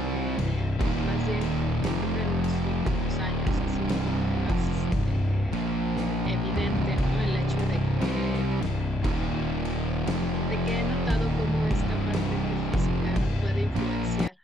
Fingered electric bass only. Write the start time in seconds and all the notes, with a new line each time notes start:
Already playing: C2
0.38 C1
0.81 D#1
1.83 F1
2.87 D#1
3.47 C1
4.50 F1
4.93 C1
5.53 A#1
6.56 C1
6.99 C1
8.01 C2
8.62 C1
9.05 D#1
10.07 F1
11.10 D#1
11.71 C1
12.74 F1
13.16 C1
13.76 A#1